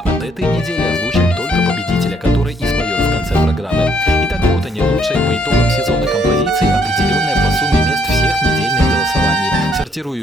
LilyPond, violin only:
\new Staff \with { instrumentName = "Violin" } { \time 3/4 \key bes \major \tempo 4 = 165 r4 bes'8 d''4. | ees''8 f''8 g''8 f''4 r8 | r4 d''8 f''4. | r4 ees''8 g''4. |
r4 c''8 ees''8 f''4~ | f''2 r4 | \key g \minor fis''2. | g''2. |
bes''2. | }